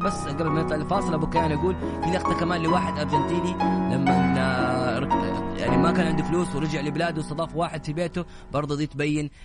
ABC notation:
X:1
M:3/4
L:1/8
Q:1/4=126
K:B
V:1 name="Grand piano"
d'2 c'2 b2 | a3 g c'2 | b2 a2 g2 | f4 a2 |
[B,,,F,,F,B,DFb]6- | [B,,,F,,F,B,DFb]6 |]
V:2 name="Grand piano"
[B,,,,B,,,]2 [F,B,F]2 [F,B,F]2 | [E,,,E,,]2 [G,CE]2 [G,CE]2 | [F,,,F,,]2 [F,CE]2 [F,CE]2 | [F,,,F,,]2 [A,CE]2 [A,CE]2 |
z6 | z6 |]